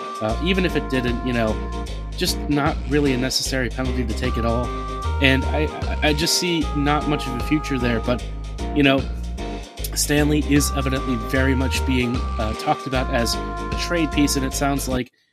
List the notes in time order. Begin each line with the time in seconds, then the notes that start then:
Already playing: G4
0.15 closed hi-hat, cabasa
0.29 A#1 F4, closed hi-hat, cabasa
0.54 closed hi-hat
0.68 G#1 G#3 D4 F4 A#4, closed hi-hat, cabasa
0.93 G#3 D4 F4 A#4, closed hi-hat, cabasa
1.07 G#1, kick, cross-stick, closed hi-hat
1.32 closed hi-hat, cabasa
1.47 A#1 G#3 D4 F4 A#4, closed hi-hat, cabasa
1.72 G#3 D4 F4 A#4, closed hi-hat
1.86 G#1, closed hi-hat, cabasa
2.12 closed hi-hat
2.26 A#1 G#3 D4 F4 A#4, closed hi-hat, cabasa
2.51 G#3 D4 F4 A#4, closed hi-hat
2.66 A#1, kick, cross-stick, closed hi-hat, long guiro
2.91 closed hi-hat, cabasa
3.05 G1 G#3 D4 F4 A#4, cross-stick, open hi-hat, cabasa
3.31 closed hi-hat, cabasa
3.45 G#1, closed hi-hat, cabasa
3.70 closed hi-hat
3.84 C2 C4 D#4 G4 C5, closed hi-hat, cabasa
4.09 C4 D#4 G4 C5, closed hi-hat, cabasa
4.24 C2 G4, kick, cross-stick, closed hi-hat
4.48 closed hi-hat, cabasa
4.63 G#1 C4 D#4 G4 C5, open hi-hat, cabasa
4.88 C4 D#4 G4 C5, closed hi-hat
5.02 D#2 A#4, closed hi-hat, cabasa
5.28 closed hi-hat
5.42 D2 A#3 D#4 G4 C5, closed hi-hat, cabasa
5.67 A#3 D#4 G4 G#4 C5, closed hi-hat
5.79 C2 C5, kick, closed hi-hat, long guiro
5.83 A#4, cross-stick
6.07 closed hi-hat, cabasa
6.21 A#3 D#4 G4 C5, open hi-hat, cabasa
6.47 closed hi-hat, cabasa
6.61 A#1 G#4, closed hi-hat, cabasa
6.87 closed hi-hat
7.01 G#1 G#3 D4 F4 A#4, closed hi-hat, cabasa
7.25 G#3 D4 F4 A#4, closed hi-hat, cabasa
7.40 G#1, kick, cross-stick, closed hi-hat
7.64 closed hi-hat, cabasa
7.79 A#1 G#3 D4 F4 A#4, open hi-hat, cabasa
8.03 G#3 D4 F4 A#4, closed hi-hat
8.18 G#1, closed hi-hat, cabasa
8.44 closed hi-hat
8.58 A#1 G#3 D4 F4 A#4, closed hi-hat, cabasa
8.83 G#3 D4 F4 A#4, closed hi-hat
8.98 A#1, kick, cross-stick, closed hi-hat
9.23 closed hi-hat, cabasa
9.38 G1 G#3 D4 F4 A#4, open hi-hat, cabasa
9.63 closed hi-hat, cabasa
9.77 G#1, closed hi-hat, cabasa
10.03 closed hi-hat
10.17 C2 C4 D#4 G4 C5, closed hi-hat, cabasa
10.41 C4 D#4 G4 C5, closed hi-hat, cabasa
10.56 C2 G4, kick, cross-stick, closed hi-hat
10.81 closed hi-hat, cabasa
10.95 G#1 C4 D#4 G4 C5, open hi-hat, cabasa
11.20 C4 D#4 G4 C5, closed hi-hat
11.35 D#2 A#4, closed hi-hat, cabasa
11.60 closed hi-hat
11.74 D2 A#3 D#4 G4 C5, closed hi-hat, cabasa
12.00 A#3 D#4 G4 G#4 C5, closed hi-hat
12.14 C2 G4, kick, cross-stick, closed hi-hat, long guiro
12.39 closed hi-hat, cabasa
12.53 A#3 D#4 G4 C5, open hi-hat, cabasa
12.79 closed hi-hat, cabasa
12.93 A#1 F4, closed hi-hat, cabasa
13.18 closed hi-hat
13.33 G#1 G#3 D4 F4 A#4, closed hi-hat, cabasa
13.57 G#3 D4 F4 A#4, closed hi-hat, cabasa
13.72 G#1, kick, cross-stick, closed hi-hat
13.96 closed hi-hat, cabasa
14.11 A#1 G#3 D4 F4 A#4, closed hi-hat, cabasa
14.36 G#3 D4 F4 A#4, closed hi-hat
14.51 G#1, closed hi-hat, cabasa
14.76 cross-stick, closed hi-hat
14.90 A#1 G#3 D4 F4 A#4, closed hi-hat, cabasa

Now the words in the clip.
Uh, even if it didn't, you know, just not really a necessary penalty to take at all. And I, I just see not much of a future there. But, you know, Stanley is evidently very much being uh, talked about as a trade piece, and it sounds like,